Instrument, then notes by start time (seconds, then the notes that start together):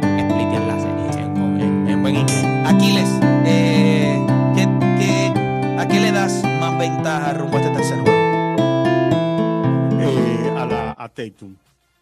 steel-string acoustic guitar
Already playing: D3 G4
0.02 G2 D4
0.29 E4
0.54 D3 D4
0.83 G3
1.08 D3
1.35 G3
1.61 D3 G3
1.88 D4
2.15 C3 E4
2.28 G4
2.43 G4
2.69 G3 E4
2.95 D4
3.21 C3 D4
3.48 G3
3.75 G3
4.02 E4
4.28 C3 D4
4.54 G3
4.80 G3 F4
5.09 E4
5.35 C3 G4
5.62 D4
5.89 G3 F4
6.17 D4
6.43 C3 G4
6.72 E4
6.98 E3
7.26 E4
7.52 C3 A4
7.78 A#4
8.05 E3 A4
8.33 E4
8.58 C3 E4
8.85 F4
9.11 E3 E4
9.38 A3
9.63 C3
9.91 A3
10.17 E3 A3
10.44 A4
10.70 D2 A4